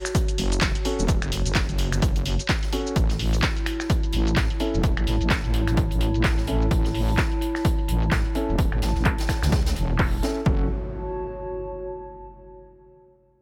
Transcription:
Already playing: F#4 C#5 A5
0.05 finger snap, snare, shaker
0.15 kick, closed hi-hat, shaker
0.28 closed hi-hat, shaker
0.38 F#1, closed hi-hat, open hi-hat
0.52 closed hi-hat, shaker
0.61 F#1, kick, snare, clap, closed hi-hat, shaker
0.75 closed hi-hat, shaker
0.85 C#4 F#4 A4, closed hi-hat, open hi-hat
0.99 E1, shaker
1.08 kick, closed hi-hat, shaker
1.22 F#1, finger snap, closed hi-hat, shaker
1.32 F#1, snare, closed hi-hat, open hi-hat
1.46 F#1, closed hi-hat, shaker
1.55 kick, snare, clap, closed hi-hat, shaker
1.69 F#1, closed hi-hat, shaker
1.78 closed hi-hat, open hi-hat
1.92 finger snap, closed hi-hat, shaker
2.02 F#1, kick, closed hi-hat, shaker
2.15 closed hi-hat, shaker
2.25 closed hi-hat, open hi-hat
2.39 closed hi-hat, shaker
2.49 kick, snare, clap, closed hi-hat, shaker
2.63 snare, closed hi-hat, shaker
2.72 C#4 F#4 A4, closed hi-hat, open hi-hat
2.87 shaker
2.96 A1 E4, kick, closed hi-hat, shaker
3.10 C#5, snare, closed hi-hat, shaker
3.19 open hi-hat
3.33 closed hi-hat, shaker
3.42 kick, snare, clap, closed hi-hat, shaker
3.57 A5, closed hi-hat, shaker
3.66 finger snap, closed hi-hat, open hi-hat
3.80 finger snap, snare, shaker
3.90 kick, closed hi-hat, shaker
4.03 closed hi-hat, shaker
4.12 A1, closed hi-hat, open hi-hat
4.27 closed hi-hat, shaker
4.36 A1, kick, snare, clap, closed hi-hat, shaker
4.50 closed hi-hat, shaker
4.60 C#4 E4 A4, closed hi-hat, open hi-hat
4.74 E1, shaker
4.83 kick, closed hi-hat, shaker
4.97 A1, finger snap, closed hi-hat, shaker
5.07 A1, snare, closed hi-hat, open hi-hat
5.21 A1, closed hi-hat, shaker
5.30 kick, snare, clap, closed hi-hat, shaker
5.44 A1, closed hi-hat, shaker
5.53 closed hi-hat, open hi-hat
5.67 finger snap, closed hi-hat, shaker
5.77 kick, closed hi-hat, shaker
5.91 A1, closed hi-hat, shaker
6.01 closed hi-hat, open hi-hat
6.14 closed hi-hat, shaker
6.24 A1, kick, snare, clap, closed hi-hat, shaker
6.38 snare, closed hi-hat, shaker
6.47 C#4 E4 A4, closed hi-hat, open hi-hat
6.62 shaker
6.71 A1, kick, closed hi-hat, shaker
6.85 snare, closed hi-hat, shaker
6.94 open hi-hat
7.08 closed hi-hat, shaker
7.17 kick, snare, clap, closed hi-hat, shaker
7.32 closed hi-hat, shaker
7.41 closed hi-hat, open hi-hat
7.55 finger snap, snare, shaker
7.65 kick, closed hi-hat, shaker
7.78 closed hi-hat, shaker
7.88 A1, closed hi-hat, open hi-hat
8.02 closed hi-hat, shaker
8.11 A1, kick, snare, clap, closed hi-hat, shaker
8.25 closed hi-hat, shaker
8.35 C#4 E4 A4, closed hi-hat, open hi-hat
8.49 E1, shaker
8.58 kick, closed hi-hat, shaker
8.72 A1, finger snap, closed hi-hat, shaker
8.81 A1, snare, closed hi-hat, open hi-hat
8.95 A1, snare, closed hi-hat, shaker
9.05 kick, clap, closed hi-hat
9.18 snare, closed hi-hat
9.29 finger snap, kick, snare, closed hi-hat, open hi-hat
9.42 C#2, finger snap, snare, closed hi-hat, shaker
9.51 kick, snare, closed hi-hat
9.66 snare, closed hi-hat
9.76 E1, closed hi-hat, open hi-hat
9.89 closed hi-hat, shaker
9.99 kick, clap, closed hi-hat, open hi-hat
10.13 closed hi-hat
10.22 C#4 E4 A4, snare, closed hi-hat, open hi-hat
10.36 closed hi-hat, shaker
10.46 F#1 C#4 F#4 A4, kick, impact
10.54 C#5
10.62 A5

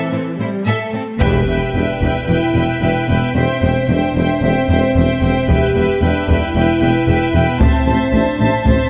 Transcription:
Already playing: E3 C4 A4
0.12 A2 C4 A4
0.39 A2 G3 E4 C5
0.66 A2 A3 A4 E5
0.93 A2 C4 A4
1.20 E1 E2 G4 B4 E5 G5, taiko, impact
1.46 E1 E2 B4 E5 G5
1.74 E1 E2 D4 B4 E5 G5
2.00 E1 E2 B4 E5 G5, taiko
2.15 E4
2.27 E1 E2 E4 B4 E5 G5
2.53 E1 E2 B4 E5 G5
2.81 E1 E2 B4 E5 G5
3.07 E1 E2 B3 B4 E5 G5
3.34 E1 E2 C4 C5 E5 G5
3.62 E1 E2 C5 E5 G5
3.86 E1 E2 D4 C5 E5
3.91 G5
4.15 E1 E2 C5 E5 G5
4.41 E1 E2 C4 C5 E5 G5
4.69 E1 E2 C5 E5 G5
4.95 E1 E2 C5 E5 G5
5.21 E1 E2 C5 E5 G5
5.48 E1 E2 G4 B4 E5 G5, taiko
5.75 E1 E2 B4 E5 G5
6.01 E1 E2 D4 B4 E5 G5
6.28 E1 E2 B4 E5 G5, taiko
6.44 E4
6.55 E1 E2 E4 B4 E5 G5
6.81 E1 E2 B4 E5 G5
7.07 E1 E2 B4 E5 G5
7.34 E1 E2 B3 B4 E5 G5
7.59 A1 A2 C4 C5 E5 A5, taiko
7.85 A1 A2 C5 E5 A5
8.12 A1 A2 D4 C5 E5 A5
8.39 A1 A2 C5 E5 A5
8.64 A1 A2 C4 C5 E5 A5, taiko

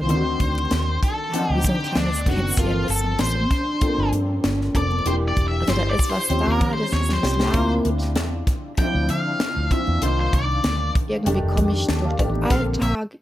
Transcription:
Already playing: E3 C4 D4 E4 F4 C5
0.09 D2 D#3 C4 D4 D#4, closed hi-hat, muted conga
0.16 F#4
0.40 D2, kick, closed hi-hat, muted conga
0.71 D#2, snare, closed hi-hat, high conga
1.03 A4, kick, closed hi-hat
1.33 C4 D4 D#4 F#5, closed hi-hat, muted conga
1.50 D2 G4
1.64 D3 G4, kick, closed hi-hat, muted conga, low conga
1.95 D2 D4, snare, closed hi-hat, high conga
2.26 F#1 D#3 C4 D4 F#4, kick, closed hi-hat, high conga
2.42 high conga
2.57 G1 F3 A#3 C4 F4 A4, kick, closed hi-hat, muted conga
2.88 G1 A4, closed hi-hat
3.19 A1 C5, snare, closed hi-hat, high conga
3.51 kick, snare, closed hi-hat
3.81 F3 A3 C4 A4, kick, closed hi-hat, muted conga
3.88 A#3
3.98 G1
4.12 G2, closed hi-hat, muted conga
4.44 G1, snare, closed hi-hat, high conga
4.61 snare
4.74 F1 F3 A#3 C4 A4 D5, kick, closed hi-hat, high conga
4.91 high conga
5.05 E1 E3 A#3 D4 G4 C5, closed hi-hat, muted conga
5.28 D5
5.36 E1, kick, closed hi-hat, muted conga
5.48 E5
5.68 G1 C5, snare, closed hi-hat, high conga
5.89 D5
5.99 kick, open hi-hat
6.10 C5
6.29 D#2 F3 C4 C#4 G4, closed hi-hat, muted conga
6.47 D#2
6.52 A#4
6.61 D#3, kick, closed hi-hat, muted conga, low conga
6.73 C5
6.92 D#2 C#5, snare, high conga
7.09 snare
7.13 C5
7.22 C2 F3 C4 C#4 G4, snare, high conga
7.39 snare, high conga
7.53 D2 C4 D4 E4 F4, kick, closed hi-hat, muted conga
7.85 D2, closed hi-hat, muted conga
8.02 snare
8.16 E2, snare, closed hi-hat, high conga
8.47 kick, snare, closed hi-hat
8.77 F3 C4 D4 E4 G5, kick, closed hi-hat, muted conga
8.85 F4
8.95 D2
9.09 D3 F5, closed hi-hat, muted conga
9.40 snare, closed hi-hat, high conga
9.57 D2
9.71 E3 C4 D4 F4 E5, kick, closed hi-hat, high conga
9.87 E2, high conga
10.02 C2 D#3 A#3 D4 F4 C5, closed hi-hat, muted conga
10.20 C5
10.33 C2 D5, kick, closed hi-hat, muted conga
10.64 D2, snare, closed hi-hat, high conga
10.95 kick, closed hi-hat
11.26 F1 D#3 A3 D4 G4, closed hi-hat, muted conga
11.43 F1
11.57 F2, kick, closed hi-hat, muted conga, low conga
11.89 D#2 A5, snare, closed hi-hat, high conga
12.05 F5
12.19 A1 D#3 A3 D4 G4 D5, kick, closed hi-hat, high conga
12.35 high conga
12.49 A#1 D3 A#3 C4 A4 F5, kick, closed hi-hat, muted conga
12.81 A#1 E5, closed hi-hat, muted conga

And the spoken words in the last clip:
ein, ja, wie so ein kleines Kätzchen, das so ein bisschen, also da ist was da, das ist nicht laut. Ähm, irgendwie komme ich durch den Alltag,